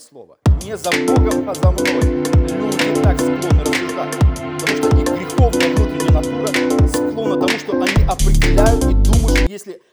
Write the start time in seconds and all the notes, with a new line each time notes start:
0.46 D3 C4 F4 A4 E5, kick
0.56 C4
0.61 closed hi-hat
0.84 closed hi-hat
0.93 C4 D4 F4 A4, clap
1.08 C4 D4 F4 A4, closed hi-hat
1.14 F4 A4, kick
1.31 C4 D4 F4 C5, cross-stick, closed hi-hat
1.55 closed hi-hat
1.63 kick
1.78 C4 D4 F4 B4, closed hi-hat
1.86 clap
2.02 kick, cross-stick, closed hi-hat
2.25 cross-stick, closed hi-hat
2.33 kick
2.48 closed hi-hat
2.72 closed hi-hat
2.80 C4 D4 F4 B4, clap
2.95 C4 D4 F4 A4, closed hi-hat
3.04 kick
3.19 C4 D4 F4 B4, cross-stick, closed hi-hat
3.42 closed hi-hat
3.50 kick
3.66 C4 D4 F4 A4, closed hi-hat
3.74 clap
3.89 cross-stick, closed hi-hat
4.13 cross-stick, closed hi-hat
4.21 B4, kick
4.36 closed hi-hat
4.59 closed hi-hat
4.68 C4 D4 F4 A4, clap
4.83 C4 D4 F4 A4, closed hi-hat
4.91 kick
5.06 C4 D4 F4 C5, cross-stick, closed hi-hat
5.12 B4
5.30 closed hi-hat
5.38 kick
5.53 C4 D4 F4 B4, closed hi-hat
5.61 clap
5.77 kick, cross-stick, closed hi-hat
6.00 cross-stick, closed hi-hat
6.08 kick
6.23 closed hi-hat
6.47 closed hi-hat
6.55 C4 D4 F4 B4, clap
6.70 C4 D4 F4 A4, closed hi-hat
6.79 kick
6.94 C4 D4 F4 B4, cross-stick, closed hi-hat
7.26 C4 D4 F4 B4
7.41 C4 D4 F4 A4
7.49 clap
7.72 C4 D4 F4 C5
7.88 clap
7.96 D1, kick
8.11 closed hi-hat
8.19 D1, open hi-hat
8.35 closed hi-hat
8.43 C4 D4 F4 A4, clap
8.58 C4 D4 F4 A4, closed hi-hat
8.66 kick, open hi-hat
8.81 C2 C4 D4 F4 C5, closed hi-hat
8.90 G1
9.05 closed hi-hat
9.13 kick, open hi-hat
9.28 C4 D4 F4 B4, closed hi-hat
9.37 clap